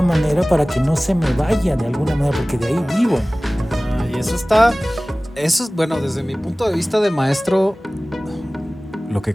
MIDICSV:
0, 0, Header, 1, 7, 480
1, 0, Start_track
1, 0, Key_signature, 4, "major"
1, 0, Tempo, 550459
1, 1321, Time_signature, 4, 2, 24, 8
1, 8053, End_track
2, 0, Start_track
2, 0, Title_t, "Synth pluck"
2, 0, Program_c, 0, 84
2, 0, Note_on_c, 0, 73, 100
2, 131, Note_on_c, 0, 71, 96
2, 133, Note_off_c, 0, 73, 0
2, 372, Note_on_c, 0, 75, 105
2, 373, Note_off_c, 0, 71, 0
2, 614, Note_off_c, 0, 75, 0
2, 614, Note_on_c, 0, 76, 95
2, 1054, Note_off_c, 0, 76, 0
2, 1327, Note_on_c, 0, 76, 119
2, 1808, Note_on_c, 0, 71, 98
2, 1818, Note_off_c, 0, 76, 0
2, 2049, Note_on_c, 0, 69, 89
2, 2052, Note_off_c, 0, 71, 0
2, 2287, Note_on_c, 0, 73, 103
2, 2292, Note_off_c, 0, 69, 0
2, 2531, Note_off_c, 0, 73, 0
2, 2531, Note_on_c, 0, 76, 93
2, 2973, Note_off_c, 0, 76, 0
2, 3256, Note_on_c, 0, 75, 115
2, 3696, Note_off_c, 0, 75, 0
2, 3733, Note_on_c, 0, 71, 96
2, 4109, Note_on_c, 0, 73, 89
2, 4110, Note_off_c, 0, 71, 0
2, 4212, Note_off_c, 0, 73, 0
2, 4217, Note_on_c, 0, 71, 85
2, 4894, Note_off_c, 0, 71, 0
2, 5179, Note_on_c, 0, 71, 81
2, 6142, Note_on_c, 0, 75, 107
2, 6158, Note_off_c, 0, 71, 0
2, 6378, Note_off_c, 0, 75, 0
2, 6380, Note_on_c, 0, 73, 95
2, 6506, Note_off_c, 0, 73, 0
2, 6513, Note_on_c, 0, 71, 80
2, 6827, Note_off_c, 0, 71, 0
2, 7094, Note_on_c, 0, 71, 82
2, 8053, Note_off_c, 0, 71, 0
2, 8053, End_track
3, 0, Start_track
3, 0, Title_t, "Clean electric guitar"
3, 0, Program_c, 1, 27
3, 129, Note_on_c, 1, 71, 79
3, 136, Note_on_c, 1, 63, 64
3, 220, Note_off_c, 1, 71, 0
3, 225, Note_off_c, 1, 63, 0
3, 500, Note_on_c, 1, 71, 80
3, 507, Note_on_c, 1, 63, 64
3, 575, Note_off_c, 1, 71, 0
3, 579, Note_off_c, 1, 63, 0
3, 609, Note_on_c, 1, 75, 90
3, 616, Note_on_c, 1, 66, 73
3, 700, Note_off_c, 1, 75, 0
3, 705, Note_off_c, 1, 66, 0
3, 849, Note_on_c, 1, 71, 81
3, 856, Note_on_c, 1, 63, 66
3, 1018, Note_off_c, 1, 71, 0
3, 1023, Note_off_c, 1, 63, 0
3, 1329, Note_on_c, 1, 69, 81
3, 1335, Note_on_c, 1, 61, 64
3, 1421, Note_off_c, 1, 69, 0
3, 1425, Note_off_c, 1, 61, 0
3, 1566, Note_on_c, 1, 68, 88
3, 1574, Note_on_c, 1, 59, 71
3, 1659, Note_off_c, 1, 68, 0
3, 1664, Note_off_c, 1, 59, 0
3, 1699, Note_on_c, 1, 69, 90
3, 1707, Note_on_c, 1, 61, 67
3, 1774, Note_off_c, 1, 69, 0
3, 1779, Note_off_c, 1, 61, 0
3, 1806, Note_on_c, 1, 68, 86
3, 1813, Note_on_c, 1, 61, 67
3, 1899, Note_off_c, 1, 68, 0
3, 1903, Note_off_c, 1, 61, 0
3, 2047, Note_on_c, 1, 69, 80
3, 2053, Note_on_c, 1, 61, 63
3, 2139, Note_off_c, 1, 69, 0
3, 2144, Note_off_c, 1, 61, 0
3, 2179, Note_on_c, 1, 69, 75
3, 2186, Note_on_c, 1, 61, 57
3, 2254, Note_off_c, 1, 69, 0
3, 2259, Note_off_c, 1, 61, 0
3, 2419, Note_on_c, 1, 69, 82
3, 2426, Note_on_c, 1, 61, 68
3, 2494, Note_off_c, 1, 69, 0
3, 2499, Note_off_c, 1, 61, 0
3, 2658, Note_on_c, 1, 71, 76
3, 2665, Note_on_c, 1, 63, 57
3, 2734, Note_off_c, 1, 71, 0
3, 2738, Note_off_c, 1, 63, 0
3, 2900, Note_on_c, 1, 69, 73
3, 2907, Note_on_c, 1, 61, 62
3, 2975, Note_off_c, 1, 69, 0
3, 2979, Note_off_c, 1, 61, 0
3, 3140, Note_on_c, 1, 73, 83
3, 3147, Note_on_c, 1, 64, 62
3, 3215, Note_off_c, 1, 73, 0
3, 3219, Note_off_c, 1, 64, 0
3, 3248, Note_on_c, 1, 71, 88
3, 3254, Note_on_c, 1, 63, 68
3, 3340, Note_off_c, 1, 71, 0
3, 3344, Note_off_c, 1, 63, 0
3, 3489, Note_on_c, 1, 68, 90
3, 3495, Note_on_c, 1, 59, 73
3, 3581, Note_off_c, 1, 68, 0
3, 3585, Note_off_c, 1, 59, 0
3, 3620, Note_on_c, 1, 71, 80
3, 3627, Note_on_c, 1, 63, 59
3, 3695, Note_off_c, 1, 71, 0
3, 3699, Note_off_c, 1, 63, 0
3, 3968, Note_on_c, 1, 73, 80
3, 3975, Note_on_c, 1, 64, 61
3, 4060, Note_off_c, 1, 73, 0
3, 4064, Note_off_c, 1, 64, 0
3, 4339, Note_on_c, 1, 75, 79
3, 4347, Note_on_c, 1, 66, 61
3, 4414, Note_off_c, 1, 75, 0
3, 4419, Note_off_c, 1, 66, 0
3, 4447, Note_on_c, 1, 73, 88
3, 4454, Note_on_c, 1, 64, 67
3, 4540, Note_off_c, 1, 73, 0
3, 4544, Note_off_c, 1, 64, 0
3, 8053, End_track
4, 0, Start_track
4, 0, Title_t, "Ambient pad"
4, 0, Program_c, 2, 92
4, 0, Note_on_c, 2, 56, 78
4, 0, Note_on_c, 2, 59, 71
4, 0, Note_on_c, 2, 66, 88
4, 0, Note_on_c, 2, 68, 85
4, 1044, Note_off_c, 2, 59, 0
4, 1045, Note_off_c, 2, 56, 0
4, 1046, Note_off_c, 2, 68, 0
4, 1085, Note_on_c, 2, 57, 82
4, 1085, Note_on_c, 2, 61, 75
4, 3221, Note_off_c, 2, 57, 0
4, 3222, Note_off_c, 2, 61, 0
4, 3241, Note_on_c, 2, 56, 79
4, 3242, Note_on_c, 2, 59, 73
4, 5127, Note_off_c, 2, 66, 0
4, 5142, Note_off_c, 2, 56, 0
4, 5142, Note_off_c, 2, 59, 0
4, 5157, Note_on_c, 2, 40, 75
4, 5157, Note_on_c, 2, 63, 70
4, 5157, Note_on_c, 2, 66, 81
4, 5158, Note_on_c, 2, 52, 68
4, 5158, Note_on_c, 2, 56, 67
4, 8053, Note_off_c, 2, 40, 0
4, 8053, Note_off_c, 2, 52, 0
4, 8053, Note_off_c, 2, 56, 0
4, 8053, Note_off_c, 2, 63, 0
4, 8053, Note_off_c, 2, 66, 0
4, 8053, End_track
5, 0, Start_track
5, 0, Title_t, "Tine electric piano"
5, 0, Program_c, 3, 4
5, 119, Note_on_c, 3, 52, 80
5, 122, Note_on_c, 3, 56, 73
5, 123, Note_on_c, 3, 59, 69
5, 125, Note_on_c, 3, 63, 87
5, 282, Note_off_c, 3, 52, 0
5, 283, Note_off_c, 3, 56, 0
5, 283, Note_off_c, 3, 59, 0
5, 285, Note_off_c, 3, 63, 0
5, 1078, Note_on_c, 3, 54, 80
5, 1081, Note_on_c, 3, 57, 78
5, 1082, Note_on_c, 3, 61, 72
5, 1084, Note_on_c, 3, 64, 88
5, 1241, Note_off_c, 3, 54, 0
5, 1243, Note_off_c, 3, 57, 0
5, 1243, Note_off_c, 3, 61, 0
5, 1244, Note_off_c, 3, 64, 0
5, 1319, Note_on_c, 3, 54, 100
5, 1321, Note_on_c, 3, 57, 88
5, 1322, Note_on_c, 3, 61, 90
5, 1324, Note_on_c, 3, 64, 108
5, 1660, Note_off_c, 3, 54, 0
5, 1661, Note_off_c, 3, 57, 0
5, 1662, Note_off_c, 3, 61, 0
5, 1663, Note_off_c, 3, 64, 0
5, 1690, Note_on_c, 3, 54, 76
5, 1692, Note_on_c, 3, 57, 73
5, 1694, Note_on_c, 3, 61, 73
5, 1695, Note_on_c, 3, 64, 90
5, 1836, Note_off_c, 3, 54, 0
5, 1837, Note_off_c, 3, 57, 0
5, 1838, Note_off_c, 3, 61, 0
5, 1838, Note_off_c, 3, 64, 0
5, 2036, Note_on_c, 3, 54, 75
5, 2038, Note_on_c, 3, 57, 71
5, 2041, Note_on_c, 3, 61, 73
5, 2042, Note_on_c, 3, 64, 87
5, 2200, Note_off_c, 3, 54, 0
5, 2201, Note_off_c, 3, 57, 0
5, 2202, Note_off_c, 3, 61, 0
5, 2203, Note_off_c, 3, 64, 0
5, 2998, Note_on_c, 3, 54, 80
5, 2998, Note_on_c, 3, 57, 76
5, 3001, Note_on_c, 3, 61, 74
5, 3002, Note_on_c, 3, 64, 89
5, 3161, Note_off_c, 3, 54, 0
5, 3161, Note_off_c, 3, 57, 0
5, 3162, Note_off_c, 3, 61, 0
5, 3163, Note_off_c, 3, 64, 0
5, 3237, Note_on_c, 3, 54, 97
5, 3238, Note_on_c, 3, 56, 90
5, 3239, Note_on_c, 3, 59, 88
5, 3242, Note_on_c, 3, 63, 109
5, 3579, Note_off_c, 3, 54, 0
5, 3580, Note_off_c, 3, 56, 0
5, 3580, Note_off_c, 3, 59, 0
5, 3582, Note_off_c, 3, 63, 0
5, 3608, Note_on_c, 3, 54, 75
5, 3611, Note_on_c, 3, 56, 71
5, 3612, Note_on_c, 3, 59, 68
5, 3614, Note_on_c, 3, 63, 87
5, 3755, Note_off_c, 3, 54, 0
5, 3756, Note_off_c, 3, 56, 0
5, 3757, Note_off_c, 3, 59, 0
5, 3758, Note_off_c, 3, 63, 0
5, 3956, Note_on_c, 3, 54, 77
5, 3958, Note_on_c, 3, 56, 72
5, 3961, Note_on_c, 3, 59, 74
5, 3961, Note_on_c, 3, 63, 87
5, 4120, Note_off_c, 3, 54, 0
5, 4121, Note_off_c, 3, 56, 0
5, 4122, Note_off_c, 3, 59, 0
5, 4123, Note_off_c, 3, 63, 0
5, 5159, Note_on_c, 3, 52, 81
5, 5160, Note_on_c, 3, 56, 78
5, 5161, Note_on_c, 3, 59, 80
5, 5164, Note_on_c, 3, 63, 98
5, 5500, Note_off_c, 3, 52, 0
5, 5501, Note_off_c, 3, 56, 0
5, 5501, Note_off_c, 3, 59, 0
5, 5503, Note_off_c, 3, 63, 0
5, 5530, Note_on_c, 3, 52, 68
5, 5532, Note_on_c, 3, 56, 63
5, 5533, Note_on_c, 3, 59, 62
5, 5535, Note_on_c, 3, 63, 76
5, 5676, Note_off_c, 3, 52, 0
5, 5677, Note_off_c, 3, 56, 0
5, 5677, Note_off_c, 3, 59, 0
5, 5678, Note_off_c, 3, 63, 0
5, 5876, Note_on_c, 3, 52, 70
5, 5878, Note_on_c, 3, 56, 62
5, 5880, Note_on_c, 3, 59, 63
5, 5882, Note_on_c, 3, 63, 78
5, 6040, Note_off_c, 3, 52, 0
5, 6041, Note_off_c, 3, 56, 0
5, 6042, Note_off_c, 3, 59, 0
5, 6043, Note_off_c, 3, 63, 0
5, 6837, Note_on_c, 3, 52, 73
5, 6839, Note_on_c, 3, 56, 66
5, 6841, Note_on_c, 3, 59, 66
5, 6842, Note_on_c, 3, 63, 80
5, 7001, Note_off_c, 3, 52, 0
5, 7002, Note_off_c, 3, 56, 0
5, 7003, Note_off_c, 3, 59, 0
5, 7003, Note_off_c, 3, 63, 0
5, 7080, Note_on_c, 3, 52, 88
5, 7082, Note_on_c, 3, 56, 78
5, 7083, Note_on_c, 3, 59, 81
5, 7085, Note_on_c, 3, 63, 94
5, 7421, Note_off_c, 3, 52, 0
5, 7422, Note_off_c, 3, 56, 0
5, 7422, Note_off_c, 3, 59, 0
5, 7423, Note_off_c, 3, 63, 0
5, 7447, Note_on_c, 3, 52, 68
5, 7449, Note_on_c, 3, 56, 61
5, 7450, Note_on_c, 3, 59, 64
5, 7453, Note_on_c, 3, 63, 76
5, 7594, Note_off_c, 3, 52, 0
5, 7595, Note_off_c, 3, 56, 0
5, 7596, Note_off_c, 3, 59, 0
5, 7597, Note_off_c, 3, 63, 0
5, 7797, Note_on_c, 3, 52, 71
5, 7798, Note_on_c, 3, 56, 66
5, 7800, Note_on_c, 3, 59, 64
5, 7800, Note_on_c, 3, 63, 76
5, 7961, Note_off_c, 3, 52, 0
5, 7961, Note_off_c, 3, 56, 0
5, 7962, Note_off_c, 3, 59, 0
5, 7962, Note_off_c, 3, 63, 0
5, 8053, End_track
6, 0, Start_track
6, 0, Title_t, "Sub bass"
6, 0, Program_c, 4, 38
6, 1078, Note_on_c, 4, 33, 100
6, 1522, Note_off_c, 4, 33, 0
6, 2758, Note_on_c, 4, 35, 93
6, 2933, Note_off_c, 4, 35, 0
6, 2998, Note_on_c, 4, 33, 99
6, 3173, Note_off_c, 4, 33, 0
6, 3238, Note_on_c, 4, 32, 105
6, 3508, Note_off_c, 4, 32, 0
6, 8053, End_track
7, 0, Start_track
7, 0, Title_t, "Drums"
7, 113, Note_on_c, 9, 37, 104
7, 113, Note_on_c, 9, 39, 111
7, 117, Note_on_c, 9, 82, 56
7, 118, Note_on_c, 9, 36, 90
7, 127, Note_on_c, 9, 61, 63
7, 200, Note_off_c, 9, 37, 0
7, 200, Note_off_c, 9, 39, 0
7, 204, Note_off_c, 9, 82, 0
7, 205, Note_off_c, 9, 36, 0
7, 215, Note_off_c, 9, 61, 0
7, 254, Note_on_c, 9, 82, 90
7, 257, Note_on_c, 9, 60, 60
7, 257, Note_on_c, 9, 61, 91
7, 341, Note_off_c, 9, 82, 0
7, 344, Note_off_c, 9, 60, 0
7, 344, Note_off_c, 9, 61, 0
7, 359, Note_on_c, 9, 36, 92
7, 360, Note_on_c, 9, 82, 82
7, 368, Note_on_c, 9, 64, 81
7, 446, Note_off_c, 9, 36, 0
7, 447, Note_off_c, 9, 82, 0
7, 455, Note_off_c, 9, 64, 0
7, 598, Note_on_c, 9, 37, 96
7, 601, Note_on_c, 9, 36, 94
7, 601, Note_on_c, 9, 46, 54
7, 601, Note_on_c, 9, 82, 55
7, 607, Note_on_c, 9, 61, 78
7, 685, Note_off_c, 9, 37, 0
7, 688, Note_off_c, 9, 36, 0
7, 688, Note_off_c, 9, 46, 0
7, 688, Note_off_c, 9, 82, 0
7, 695, Note_off_c, 9, 61, 0
7, 732, Note_on_c, 9, 82, 83
7, 819, Note_off_c, 9, 82, 0
7, 840, Note_on_c, 9, 36, 87
7, 840, Note_on_c, 9, 60, 90
7, 840, Note_on_c, 9, 82, 97
7, 927, Note_off_c, 9, 36, 0
7, 927, Note_off_c, 9, 60, 0
7, 927, Note_off_c, 9, 82, 0
7, 1079, Note_on_c, 9, 82, 57
7, 1083, Note_on_c, 9, 37, 106
7, 1083, Note_on_c, 9, 39, 106
7, 1166, Note_off_c, 9, 82, 0
7, 1170, Note_off_c, 9, 37, 0
7, 1170, Note_off_c, 9, 39, 0
7, 1208, Note_on_c, 9, 82, 80
7, 1215, Note_on_c, 9, 45, 98
7, 1295, Note_off_c, 9, 82, 0
7, 1302, Note_off_c, 9, 45, 0
7, 1319, Note_on_c, 9, 37, 99
7, 1319, Note_on_c, 9, 82, 79
7, 1320, Note_on_c, 9, 36, 126
7, 1325, Note_on_c, 9, 64, 76
7, 1406, Note_off_c, 9, 82, 0
7, 1407, Note_off_c, 9, 36, 0
7, 1407, Note_off_c, 9, 37, 0
7, 1412, Note_off_c, 9, 64, 0
7, 1557, Note_on_c, 9, 45, 104
7, 1560, Note_on_c, 9, 82, 56
7, 1562, Note_on_c, 9, 60, 53
7, 1562, Note_on_c, 9, 64, 77
7, 1644, Note_off_c, 9, 45, 0
7, 1647, Note_off_c, 9, 82, 0
7, 1649, Note_off_c, 9, 60, 0
7, 1649, Note_off_c, 9, 64, 0
7, 1689, Note_on_c, 9, 37, 104
7, 1691, Note_on_c, 9, 82, 79
7, 1776, Note_off_c, 9, 37, 0
7, 1778, Note_off_c, 9, 82, 0
7, 1801, Note_on_c, 9, 36, 104
7, 1801, Note_on_c, 9, 82, 85
7, 1808, Note_on_c, 9, 60, 79
7, 1888, Note_off_c, 9, 36, 0
7, 1889, Note_off_c, 9, 82, 0
7, 1895, Note_off_c, 9, 60, 0
7, 2031, Note_on_c, 9, 37, 111
7, 2031, Note_on_c, 9, 39, 103
7, 2036, Note_on_c, 9, 82, 55
7, 2037, Note_on_c, 9, 36, 94
7, 2046, Note_on_c, 9, 61, 63
7, 2119, Note_off_c, 9, 37, 0
7, 2119, Note_off_c, 9, 39, 0
7, 2123, Note_off_c, 9, 82, 0
7, 2124, Note_off_c, 9, 36, 0
7, 2133, Note_off_c, 9, 61, 0
7, 2173, Note_on_c, 9, 82, 90
7, 2177, Note_on_c, 9, 60, 64
7, 2177, Note_on_c, 9, 61, 85
7, 2260, Note_off_c, 9, 82, 0
7, 2264, Note_off_c, 9, 60, 0
7, 2264, Note_off_c, 9, 61, 0
7, 2277, Note_on_c, 9, 82, 80
7, 2288, Note_on_c, 9, 64, 81
7, 2364, Note_off_c, 9, 82, 0
7, 2376, Note_off_c, 9, 64, 0
7, 2515, Note_on_c, 9, 37, 102
7, 2519, Note_on_c, 9, 46, 52
7, 2519, Note_on_c, 9, 82, 53
7, 2528, Note_on_c, 9, 61, 78
7, 2603, Note_off_c, 9, 37, 0
7, 2606, Note_off_c, 9, 46, 0
7, 2606, Note_off_c, 9, 82, 0
7, 2615, Note_off_c, 9, 61, 0
7, 2649, Note_on_c, 9, 82, 76
7, 2737, Note_off_c, 9, 82, 0
7, 2758, Note_on_c, 9, 36, 92
7, 2758, Note_on_c, 9, 60, 89
7, 2758, Note_on_c, 9, 82, 97
7, 2845, Note_off_c, 9, 36, 0
7, 2845, Note_off_c, 9, 82, 0
7, 2846, Note_off_c, 9, 60, 0
7, 2994, Note_on_c, 9, 82, 62
7, 2998, Note_on_c, 9, 37, 116
7, 2998, Note_on_c, 9, 39, 111
7, 3082, Note_off_c, 9, 82, 0
7, 3085, Note_off_c, 9, 37, 0
7, 3085, Note_off_c, 9, 39, 0
7, 3124, Note_on_c, 9, 82, 80
7, 3131, Note_on_c, 9, 45, 95
7, 3211, Note_off_c, 9, 82, 0
7, 3218, Note_off_c, 9, 45, 0
7, 3235, Note_on_c, 9, 37, 103
7, 3235, Note_on_c, 9, 82, 78
7, 3238, Note_on_c, 9, 36, 126
7, 3244, Note_on_c, 9, 64, 75
7, 3322, Note_off_c, 9, 37, 0
7, 3322, Note_off_c, 9, 82, 0
7, 3325, Note_off_c, 9, 36, 0
7, 3331, Note_off_c, 9, 64, 0
7, 3474, Note_on_c, 9, 45, 100
7, 3478, Note_on_c, 9, 60, 54
7, 3478, Note_on_c, 9, 64, 70
7, 3478, Note_on_c, 9, 82, 54
7, 3562, Note_off_c, 9, 45, 0
7, 3565, Note_off_c, 9, 60, 0
7, 3565, Note_off_c, 9, 64, 0
7, 3565, Note_off_c, 9, 82, 0
7, 3606, Note_on_c, 9, 37, 99
7, 3609, Note_on_c, 9, 82, 78
7, 3694, Note_off_c, 9, 37, 0
7, 3696, Note_off_c, 9, 82, 0
7, 3719, Note_on_c, 9, 82, 86
7, 3720, Note_on_c, 9, 36, 101
7, 3723, Note_on_c, 9, 60, 84
7, 3806, Note_off_c, 9, 82, 0
7, 3808, Note_off_c, 9, 36, 0
7, 3810, Note_off_c, 9, 60, 0
7, 3951, Note_on_c, 9, 37, 102
7, 3951, Note_on_c, 9, 39, 106
7, 3955, Note_on_c, 9, 82, 56
7, 3957, Note_on_c, 9, 36, 92
7, 3961, Note_on_c, 9, 61, 64
7, 4038, Note_off_c, 9, 37, 0
7, 4038, Note_off_c, 9, 39, 0
7, 4042, Note_off_c, 9, 82, 0
7, 4044, Note_off_c, 9, 36, 0
7, 4048, Note_off_c, 9, 61, 0
7, 4090, Note_on_c, 9, 60, 62
7, 4090, Note_on_c, 9, 61, 86
7, 4092, Note_on_c, 9, 82, 87
7, 4177, Note_off_c, 9, 60, 0
7, 4177, Note_off_c, 9, 61, 0
7, 4179, Note_off_c, 9, 82, 0
7, 4196, Note_on_c, 9, 82, 78
7, 4198, Note_on_c, 9, 36, 90
7, 4203, Note_on_c, 9, 64, 82
7, 4283, Note_off_c, 9, 82, 0
7, 4285, Note_off_c, 9, 36, 0
7, 4290, Note_off_c, 9, 64, 0
7, 4434, Note_on_c, 9, 37, 100
7, 4438, Note_on_c, 9, 82, 51
7, 4439, Note_on_c, 9, 36, 91
7, 4444, Note_on_c, 9, 61, 76
7, 4521, Note_off_c, 9, 37, 0
7, 4525, Note_off_c, 9, 82, 0
7, 4526, Note_off_c, 9, 36, 0
7, 4531, Note_off_c, 9, 61, 0
7, 4570, Note_on_c, 9, 82, 82
7, 4657, Note_off_c, 9, 82, 0
7, 5161, Note_on_c, 9, 37, 91
7, 5248, Note_off_c, 9, 37, 0
7, 5530, Note_on_c, 9, 37, 86
7, 5617, Note_off_c, 9, 37, 0
7, 5872, Note_on_c, 9, 37, 100
7, 5960, Note_off_c, 9, 37, 0
7, 6358, Note_on_c, 9, 37, 88
7, 6445, Note_off_c, 9, 37, 0
7, 6842, Note_on_c, 9, 37, 102
7, 6930, Note_off_c, 9, 37, 0
7, 7081, Note_on_c, 9, 37, 88
7, 7168, Note_off_c, 9, 37, 0
7, 7451, Note_on_c, 9, 37, 90
7, 7538, Note_off_c, 9, 37, 0
7, 7792, Note_on_c, 9, 37, 99
7, 7880, Note_off_c, 9, 37, 0
7, 8053, End_track
0, 0, End_of_file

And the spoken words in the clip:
manera para que no se me vaya de alguna manera, porque de ahí vivo. Ajá, y eso está... Eso es, bueno, desde mi punto de vista de maestro... Lo que